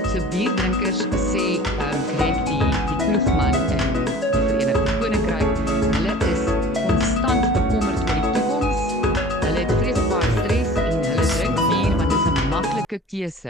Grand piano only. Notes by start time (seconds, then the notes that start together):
Already playing: G#3 B3 D#4 F#4 B4
1.12 G#3 B3 D#4 F#4 C#5
1.80 G#5
1.93 D#5 F#5
2.07 B4 D#5
2.19 G#3 C#4 D#4 E4 A#4
2.26 B4
3.26 G#3 C#4 D#4 E4 C#5
3.53 G#3 B3 C#4 E4 B4
4.33 A3 C#4 E4 G#4 B4
4.41 C#5
5.40 A3 C#4 E4 G#4 C#5
5.67 A3 C#4 E4 G#4 C#5
6.21 A3 C#4 E4 F#4 B4
7.54 A3 C#4 E4 F#4 C#5
7.81 A3 C#4 E4 F#4 A4
8.35 G#3 B3 D#4 F#4 B4
9.69 G#3 B3 D#4 F#4 G#4
9.96 G#3 B3 D#4 F#4 C#5
10.38 D#5 F#5
10.50 B4 D#5
10.65 G#4 B4
10.76 G#3 B3 C#4 E4 B4
11.83 G#3 C#4 D#4 E4 B4
12.10 G#3 C#4 D#4 E4 F#4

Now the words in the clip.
So bierdrinkers sê ehm um, Greg die die kroegman in die Verenigde Koninkryk, hulle is konstant bekommerd oor die toekoms. Hulle het vreeslik baie stres Here, en hulle dis so drink bier waar. want dis 'n maklike keuse.